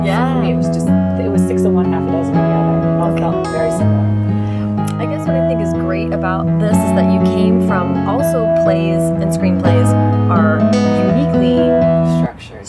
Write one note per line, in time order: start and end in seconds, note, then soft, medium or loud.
0.00 0.63 E2 medium
0.00 0.88 E3 soft
0.00 0.86 B3 soft
0.00 0.87 E4 soft
0.00 0.87 G#4 soft
0.64 0.87 E2 soft
0.87 2.31 F#2 medium
0.87 2.07 C#4 soft
1.35 2.30 F#3 soft
1.84 2.31 C#3 soft
1.84 2.31 A4 soft
2.08 2.33 C#4 soft
2.32 3.31 E2 medium
2.32 2.81 E3 soft
2.32 3.77 C#4 soft
2.32 3.56 E4 soft
2.32 3.32 G#4 soft
2.82 3.80 E3 soft
3.32 3.79 E2 soft
3.32 3.44 F#4 soft
3.44 3.80 G#4 soft
3.57 3.78 E4 soft
3.79 5.23 G#2 medium
3.79 5.01 D#4 soft
4.29 5.23 G#3 soft
4.77 5.23 D#3 soft
4.77 5.23 G#4 soft
5.02 5.23 D#4 soft
5.26 6.46 E2 medium
5.26 6.69 E4 soft
5.74 6.71 E3 soft
6.47 6.70 E2 soft
6.71 8.14 F#2 medium
6.71 7.19 F#3 soft
6.71 8.18 A3 soft
6.71 7.94 C#4 soft
6.71 7.68 A4 medium
7.20 8.15 F#3 soft
7.68 8.15 C#3 soft
7.68 8.15 A4 soft
7.95 8.18 C#4 soft
8.18 9.14 E2 medium
8.18 9.61 E4 medium
8.65 9.63 E3 medium
9.15 9.39 E2 medium
9.40 9.64 F#2 soft
9.64 11.06 G#2 medium
9.64 10.35 G#3 medium
9.64 9.88 B3 medium
9.64 10.11 D#4 medium
9.64 11.07 G#4 medium
9.88 10.59 B3 medium
10.12 10.84 D#4 medium
10.36 11.05 G#3 medium
10.60 10.73 A3 medium
10.73 11.09 B3 medium
10.85 11.06 D#4 medium
11.09 12.26 E2 medium
11.34 12.26 B3 medium
11.57 12.26 E4 medium
11.81 12.26 E3 medium